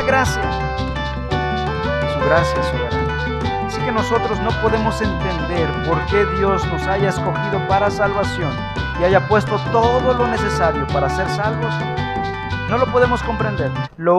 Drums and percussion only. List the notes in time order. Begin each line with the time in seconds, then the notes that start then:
0.08 low conga, low agogo
0.18 low conga
0.25 high conga, shekere
0.36 low conga
0.42 low conga, low agogo
0.51 shekere
0.61 high conga
0.78 shekere
0.88 low conga
0.95 high conga, low agogo, shekere
1.05 shekere
1.22 low conga
1.31 high conga, low conga, low agogo, shekere
1.40 shekere
1.57 shekere
1.66 high conga, low agogo, shekere
1.75 low conga, shekere
1.83 shekere
1.92 shekere
2.02 high conga
2.08 low conga, shekere
2.19 low conga, low agogo
2.28 low conga
2.36 high conga, shekere
2.46 low conga
2.55 low conga, low agogo
2.63 shekere
2.72 high conga
2.91 shekere
2.99 low conga, shekere
3.06 high conga, low agogo, shekere
3.19 shekere
3.33 low conga
3.41 high conga, low conga, low agogo, shekere
3.70 low conga, shekere
3.79 high conga, low agogo
3.98 shekere
4.07 shekere
4.15 high conga
4.23 low conga, shekere
4.33 low agogo, shekere
4.41 shekere
4.49 high conga, low conga, shekere
4.59 low conga, shekere
4.66 low conga, low agogo
4.76 shekere
4.84 high conga, low conga
4.94 low conga
5.04 shekere
5.12 low conga
5.20 high conga, low agogo, shekere
5.30 shekere
5.38 low conga
5.55 high conga, low agogo, shekere
5.65 low conga
5.74 low conga
5.83 low conga, shekere
5.92 high conga, low agogo
6.00 low conga, shekere
6.08 low conga, shekere
6.17 shekere
6.36 low conga, shekere
6.47 low agogo
6.55 low conga
6.62 high conga, low conga, shekere
6.81 low agogo
6.91 shekere
6.99 high conga, low conga
7.17 low conga, shekere
7.26 low conga
7.35 high conga, low agogo
7.43 low conga, shekere
7.53 low conga
7.69 high conga, low agogo, shekere
7.80 low conga
7.87 low conga
7.98 low conga
8.04 high conga, low agogo
8.14 low conga, shekere
8.23 low conga, shekere
8.34 shekere
8.41 high conga
8.49 low conga, shekere
8.58 low agogo
8.67 low conga
8.76 high conga, low conga, shekere
8.95 low conga, low agogo
9.04 shekere
9.11 high conga, low conga
9.31 low conga, shekere
9.39 low conga
9.47 high conga, low agogo
9.56 low conga, shekere
9.65 low conga
9.82 high conga, low agogo, shekere
9.92 low conga
9.99 low conga
10.09 low conga, shekere
10.17 high conga, low agogo
10.26 low conga, shekere
10.36 low conga, shekere
10.46 shekere
10.53 high conga
10.63 low conga, shekere
10.74 low agogo
10.81 low conga
10.89 high conga, low conga, shekere
11.07 low conga, low agogo
11.16 shekere
11.26 high conga
11.43 shekere
11.53 low conga
11.62 high conga, low agogo
11.71 low conga, shekere
11.80 low conga
11.97 high conga, low conga, low agogo, shekere
12.07 shekere
12.16 low conga
12.24 shekere
12.34 low agogo
12.43 low conga
12.50 shekere
12.68 high conga
12.77 low conga, shekere
12.88 low agogo
12.95 low conga, shekere
13.03 high conga, low conga, shekere
13.21 low conga, low agogo, shekere
13.39 high conga, low conga, shekere
13.49 low conga
13.57 low conga, shekere
13.67 low conga
13.75 high conga, low conga, low agogo
13.84 shekere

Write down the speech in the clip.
gracia, su gracia soberana. Así que nosotros no podemos entender por qué Dios nos haya escogido para salvación y haya puesto todo lo necesario para ser salvos no lo podemos comprender. Lo